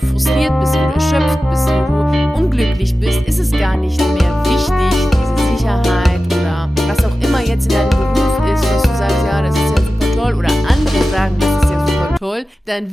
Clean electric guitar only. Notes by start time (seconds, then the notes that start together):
0.26 D#4 G4 C5 D#5
0.73 D#4 G4 C5 D#5
0.95 muted clean electric guitar stroke
1.19 D#4 G4 C5 D#5
1.67 D#4 G4 C5 D#5
2.12 D4 F#4 A4 D5
2.60 D4 F#4 A4 D5
3.06 D4 F#4 A4 D5
3.52 D4 F#4 A4 D5
3.98 D4 F#4 A4 D5
4.45 D4 F#4 A4 D5
4.67 muted clean electric guitar stroke
4.91 D4 F#4 A4 D5
5.37 D4 F#4 A4 D5
5.84 D4 F4 A#4 D5
6.30 D4 F4 A#4 D5
6.76 D4 F4 A#4 D5
7.23 D4 F4 A#4 D5
7.70 D#4 G4 C5 D#5
8.15 D#4 G4 C5 D#5
8.37 muted clean electric guitar stroke
8.62 D#4 G4 C5 D#5
9.08 D#4 G4 C5 D#5
9.54 D4 F#4 A4 D5
10.01 D4 F#4 A4 D5
10.47 D4 F#4 A4 D5
10.93 D4 F#4 A4 D5
11.39 D4 G4 A#4 D5
11.87 D4 G4 A#4 D5
12.09 muted clean electric guitar stroke